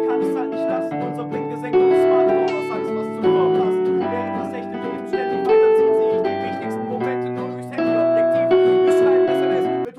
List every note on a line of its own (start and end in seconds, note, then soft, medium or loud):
0.00 0.85 A2 medium
0.00 0.90 E3 medium
0.00 0.51 E4 soft
0.00 0.85 A4 soft
0.10 0.85 C#4 soft
0.52 0.86 E4 soft
0.91 3.95 D3 medium
1.32 1.70 A4 soft
1.73 2.48 F#4 medium
1.91 2.28 E4 medium
2.29 2.47 G4 medium
2.48 3.23 A4 medium
2.88 4.00 A3 soft
3.24 3.62 E3 medium
3.24 3.99 F#4 medium
3.63 4.00 F#3 medium
4.00 6.22 G2 medium
4.00 6.97 G3 soft
4.00 4.73 B3 soft
4.00 4.37 E4 soft
4.00 5.12 G4 soft
4.39 5.86 E4 soft
4.74 6.96 B3 soft
5.13 5.48 G4 medium
5.49 6.24 A4 medium
5.87 6.96 E4 soft
6.24 6.62 G2 medium
6.24 7.00 G4 medium
6.62 7.00 A2 medium
7.00 9.27 B2 medium
7.78 8.86 E4 loud
8.51 9.26 F#4 medium
8.87 9.85 E4 medium
9.27 9.64 C#3 medium
9.27 9.85 F#4 medium
9.64 9.85 B2 medium